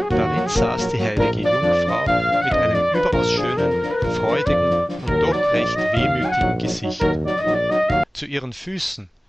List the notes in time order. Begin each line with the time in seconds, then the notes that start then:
0.02 G#4
0.10 D#2 F#3 A#3 F#4, kick, snare
0.35 F#3 A#3, snare
0.46 G#4, snare
0.55 A#1 F#3 A#3 A#4, kick
0.78 F#3 A#3, snare
0.98 F#3 A#3, snare
1.17 A#1 F3 D4 A#4, kick
1.42 F3 D4 D5, snare
1.52 snare
1.61 F2 F3 D4, snare
1.87 F3 D4 D#5, snare
2.06 A#1 F3 D4 F5, kick, snare
2.32 F3 D4, snare
2.42 F#5, snare
2.51 F2 F3 D4 D#5, kick
2.74 F3 D4 D5, snare
2.93 F3 D4 B4, snare
3.12 A#1 F3 D4 A#4, kick
3.37 F3 D4 G#4, snare
3.48 snare
3.57 F2 F3 D4 A#4, snare
3.70 snare
3.83 F3 D4, snare
3.91 A#4 B4
3.95 A#4 B4
4.01 A#1 F3 D4 A#4, kick, snare
4.15 snare
4.27 F3 D4, snare
4.36 B4
4.46 F2 F3 D4 D5, kick
4.69 F3 D4, snare
4.89 F3 D4, snare
4.98 snare
5.07 D#2 F#3 D#4 A#4, kick
5.32 F#3 D#4 D5, snare
5.43 snare
5.52 A#1 F#3 D#4, snare
5.76 F#3 D#4 D#5, snare
5.94 D#2 F#3 D#4 F5, kick, snare
6.20 F#3 D#4, snare
6.25 G#5
6.29 F#5 G#5, snare
6.40 A#1 F#3 D#4, kick
6.63 F#3 D#4, snare
6.83 F#3 D#4
7.00 D#2 F#3 D#4 A#4, kick
7.25 F#3 D#4 D5, snare
7.37 D#5, snare
7.41 A#1 F#3 D#4 D#5
7.47 snare
7.54 D5
7.70 F#3 D#4 D#5, snare
7.89 D#2 F#3 D#4 F5, kick, snare